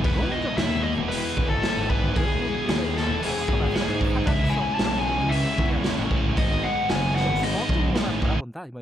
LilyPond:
<<
  \new Staff \with { instrumentName = "Lead electric guitar" } { \time 4/4 \key e \major \tempo 4 = 114 b'8 dis''8 e''8 dis''8 b'8. a'8. b'8 | gis'4 gis'8 a'8 gis'4. r8 | e''8 gis''8 a''8 gis''8 e''8. r4 r16 | dis''8 fis''8 gis''8 fis''8 dis''8. r4 r16 | }
  \new Staff \with { instrumentName = "Overdriven electric guitar" } { \time 4/4 \key e \major <b e' gis'>8 <e' gis'>8 <b e' gis'>8 <e' gis'>4. <b e' gis'>8 <e' gis'>8 | <b e' gis'>8 <e' gis'>8 <b e' gis'>8 <e' gis'>4. <b e' gis'>8 <e' gis'>8 | <gis cis' e' gis'>8 <cis' e' gis'>8 <gis cis' e' gis'>8 <cis' e' gis'>4. <gis cis' e' gis'>8 <cis' e' gis'>8 | <b dis' gis'>8 <dis' gis'>8 <b dis' gis'>8 <dis' gis'>4. <b dis' gis'>8 <dis' gis'>8 | }
  \new Staff \with { instrumentName = "Overdriven electric guitar" } { \time 4/4 \key e \major <e gis b e'>8 <gis b e'>8 <e gis b e'>4 <e gis b e'>8 <gis b e'>8 <e gis b e'>8 <gis b e'>8 | <e gis b e'>8 <gis b e'>8 <e gis b e'>4 <e gis b e'>8 <gis b e'>8 <e gis b e'>8 <gis b e'>8 | <cis gis cis' e'>8 <gis cis' e'>8 <cis gis cis' e'>4 <cis gis cis' e'>8 <gis cis' e'>8 <cis gis cis' e'>8 <gis cis' e'>8 | <gis, dis gis b dis'>8 <gis b dis'>8 <dis gis b dis'>4 <gis, dis gis b dis'>8 <gis b dis'>8 <dis gis b dis'>8 <gis b dis'>8 | }
  \new Staff \with { instrumentName = "Picked electric bass" } { \clef bass \time 4/4 \key e \major e,,8 r8 dis,8. e,,8 r16 gis,,8 r16 gis,,8. | e,,8 r8 dis,8. e,,8 r16 gis,,8 r16 gis,8. | cis,8 r8 b,,8. cis,8 r16 e,8 r16 a,,8. | gis,,8 r8 fis,,8. gis,,8 r16 b,,8 r16 a,,8. | }
  \new DrumStaff \with { instrumentName = "Drums" } \drummode { \time 4/4 <hho bd>4 <hho sn>4 hho8 bd8 <hho sn>8 bd8 | <hho bd>4 <hho sn>8 sn8 hho8 bd8 <hho sn>8 bd8 | <hho bd>4 <hho sn>4 hho8 bd8 <hho sn>8 bd8 | <hho bd>4 <hho sn>8 sn8 hho8 bd8 <hho sn>8 bd8 | }
>>